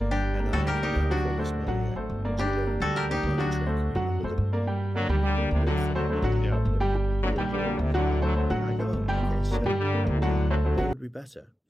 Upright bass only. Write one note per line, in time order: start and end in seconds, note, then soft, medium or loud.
0.00 0.48 G1 medium
0.53 0.93 D2 medium
0.95 1.62 D2 medium
1.67 1.94 A1 medium
1.95 2.09 A1 medium
2.10 2.76 G1 medium
2.80 3.21 D2 medium
3.23 3.89 D2 loud
3.95 4.22 F#2 medium
4.23 4.37 F#2 medium
4.38 5.04 G2 loud
5.09 5.49 D2 medium
5.51 6.17 D2 loud
6.22 6.62 A1 loud
6.65 7.31 G1 loud
7.36 7.76 A#1 loud
7.79 8.45 D2 medium
8.50 8.90 A1 loud
8.93 9.59 G1 loud
9.64 10.04 G2 medium
10.07 10.72 D2 loud
10.78 10.93 A1 loud